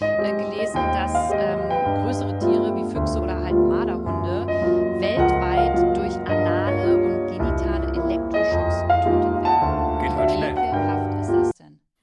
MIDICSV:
0, 0, Header, 1, 2, 480
1, 0, Start_track
1, 0, Tempo, 555556
1, 1591, Time_signature, 4, 2, 24, 8
1, 9947, End_track
2, 0, Start_track
2, 0, Title_t, "Grand piano"
2, 0, Program_c, 0, 0
2, 0, Note_on_c, 0, 44, 59
2, 14, Note_on_c, 0, 75, 91
2, 98, Note_off_c, 0, 44, 0
2, 157, Note_on_c, 0, 56, 48
2, 162, Note_on_c, 0, 60, 46
2, 164, Note_on_c, 0, 67, 56
2, 455, Note_off_c, 0, 75, 0
2, 500, Note_off_c, 0, 56, 0
2, 503, Note_off_c, 0, 60, 0
2, 504, Note_off_c, 0, 67, 0
2, 506, Note_on_c, 0, 75, 75
2, 549, Note_off_c, 0, 75, 0
2, 640, Note_on_c, 0, 39, 64
2, 658, Note_on_c, 0, 79, 94
2, 665, Note_on_c, 0, 72, 64
2, 954, Note_off_c, 0, 79, 0
2, 991, Note_on_c, 0, 77, 79
2, 1055, Note_off_c, 0, 39, 0
2, 1115, Note_on_c, 0, 56, 46
2, 1119, Note_on_c, 0, 60, 45
2, 1122, Note_on_c, 0, 67, 53
2, 1129, Note_off_c, 0, 77, 0
2, 1136, Note_on_c, 0, 75, 74
2, 1432, Note_off_c, 0, 75, 0
2, 1459, Note_off_c, 0, 56, 0
2, 1461, Note_off_c, 0, 60, 0
2, 1462, Note_off_c, 0, 67, 0
2, 1473, Note_on_c, 0, 79, 84
2, 1479, Note_on_c, 0, 71, 59
2, 1573, Note_off_c, 0, 72, 0
2, 1602, Note_on_c, 0, 43, 57
2, 2016, Note_off_c, 0, 43, 0
2, 2081, Note_on_c, 0, 55, 47
2, 2082, Note_on_c, 0, 57, 46
2, 2083, Note_on_c, 0, 59, 46
2, 2088, Note_on_c, 0, 65, 53
2, 2382, Note_off_c, 0, 79, 0
2, 2385, Note_off_c, 0, 71, 0
2, 2422, Note_off_c, 0, 55, 0
2, 2422, Note_off_c, 0, 57, 0
2, 2422, Note_off_c, 0, 59, 0
2, 2425, Note_off_c, 0, 65, 0
2, 2552, Note_on_c, 0, 38, 67
2, 2969, Note_off_c, 0, 38, 0
2, 3022, Note_on_c, 0, 55, 50
2, 3025, Note_on_c, 0, 57, 44
2, 3026, Note_on_c, 0, 59, 42
2, 3030, Note_on_c, 0, 65, 54
2, 3372, Note_off_c, 0, 55, 0
2, 3373, Note_off_c, 0, 57, 0
2, 3374, Note_off_c, 0, 59, 0
2, 3376, Note_off_c, 0, 65, 0
2, 3509, Note_on_c, 0, 42, 61
2, 3871, Note_on_c, 0, 75, 80
2, 3927, Note_off_c, 0, 42, 0
2, 3987, Note_on_c, 0, 54, 50
2, 3988, Note_on_c, 0, 58, 44
2, 3992, Note_on_c, 0, 65, 53
2, 4302, Note_off_c, 0, 75, 0
2, 4334, Note_off_c, 0, 54, 0
2, 4334, Note_off_c, 0, 58, 0
2, 4336, Note_off_c, 0, 65, 0
2, 4343, Note_on_c, 0, 75, 79
2, 4461, Note_on_c, 0, 37, 66
2, 4462, Note_on_c, 0, 53, 64
2, 4484, Note_off_c, 0, 75, 0
2, 4489, Note_on_c, 0, 78, 93
2, 4496, Note_on_c, 0, 70, 71
2, 4813, Note_off_c, 0, 70, 0
2, 4816, Note_on_c, 0, 77, 88
2, 4819, Note_off_c, 0, 78, 0
2, 4826, Note_on_c, 0, 70, 62
2, 4883, Note_off_c, 0, 37, 0
2, 4883, Note_off_c, 0, 53, 0
2, 4952, Note_on_c, 0, 54, 48
2, 4954, Note_on_c, 0, 58, 46
2, 4958, Note_on_c, 0, 65, 53
2, 5296, Note_off_c, 0, 54, 0
2, 5297, Note_off_c, 0, 58, 0
2, 5299, Note_off_c, 0, 65, 0
2, 5406, Note_off_c, 0, 70, 0
2, 5421, Note_on_c, 0, 43, 58
2, 5436, Note_on_c, 0, 75, 83
2, 5453, Note_on_c, 0, 70, 56
2, 5454, Note_off_c, 0, 77, 0
2, 5765, Note_on_c, 0, 73, 81
2, 5773, Note_off_c, 0, 70, 0
2, 5773, Note_off_c, 0, 75, 0
2, 5786, Note_on_c, 0, 70, 47
2, 5843, Note_off_c, 0, 43, 0
2, 5901, Note_on_c, 0, 55, 50
2, 5905, Note_on_c, 0, 58, 44
2, 5909, Note_on_c, 0, 65, 54
2, 6250, Note_off_c, 0, 55, 0
2, 6252, Note_off_c, 0, 58, 0
2, 6254, Note_off_c, 0, 65, 0
2, 6356, Note_off_c, 0, 73, 0
2, 6366, Note_off_c, 0, 70, 0
2, 6390, Note_on_c, 0, 36, 67
2, 6807, Note_off_c, 0, 36, 0
2, 6870, Note_on_c, 0, 58, 52
2, 6876, Note_on_c, 0, 60, 44
2, 6876, Note_on_c, 0, 64, 54
2, 7205, Note_on_c, 0, 75, 93
2, 7215, Note_off_c, 0, 58, 0
2, 7218, Note_off_c, 0, 60, 0
2, 7218, Note_off_c, 0, 64, 0
2, 7222, Note_on_c, 0, 68, 58
2, 7353, Note_on_c, 0, 41, 63
2, 7686, Note_on_c, 0, 77, 97
2, 7696, Note_off_c, 0, 75, 0
2, 7769, Note_off_c, 0, 41, 0
2, 7822, Note_on_c, 0, 56, 52
2, 7822, Note_on_c, 0, 58, 46
2, 7827, Note_on_c, 0, 63, 47
2, 7828, Note_on_c, 0, 65, 44
2, 7833, Note_on_c, 0, 67, 55
2, 8136, Note_off_c, 0, 68, 0
2, 8166, Note_on_c, 0, 81, 102
2, 8171, Note_off_c, 0, 56, 0
2, 8171, Note_off_c, 0, 58, 0
2, 8173, Note_off_c, 0, 63, 0
2, 8174, Note_off_c, 0, 65, 0
2, 8176, Note_off_c, 0, 67, 0
2, 8176, Note_off_c, 0, 77, 0
2, 8185, Note_on_c, 0, 78, 64
2, 8306, Note_on_c, 0, 38, 70
2, 8726, Note_off_c, 0, 38, 0
2, 8781, Note_on_c, 0, 60, 49
2, 8784, Note_on_c, 0, 62, 43
2, 8789, Note_on_c, 0, 66, 55
2, 8796, Note_on_c, 0, 76, 77
2, 8810, Note_off_c, 0, 81, 0
2, 8870, Note_off_c, 0, 76, 0
2, 9097, Note_off_c, 0, 78, 0
2, 9129, Note_on_c, 0, 78, 82
2, 9131, Note_off_c, 0, 60, 0
2, 9132, Note_off_c, 0, 62, 0
2, 9134, Note_off_c, 0, 66, 0
2, 9173, Note_off_c, 0, 78, 0
2, 9260, Note_on_c, 0, 43, 61
2, 9275, Note_on_c, 0, 79, 78
2, 9289, Note_on_c, 0, 70, 54
2, 9683, Note_off_c, 0, 43, 0
2, 9747, Note_on_c, 0, 58, 50
2, 9749, Note_on_c, 0, 65, 45
2, 9756, Note_on_c, 0, 67, 53
2, 9947, Note_off_c, 0, 58, 0
2, 9947, Note_off_c, 0, 65, 0
2, 9947, Note_off_c, 0, 67, 0
2, 9947, Note_off_c, 0, 70, 0
2, 9947, Note_off_c, 0, 79, 0
2, 9947, End_track
0, 0, End_of_file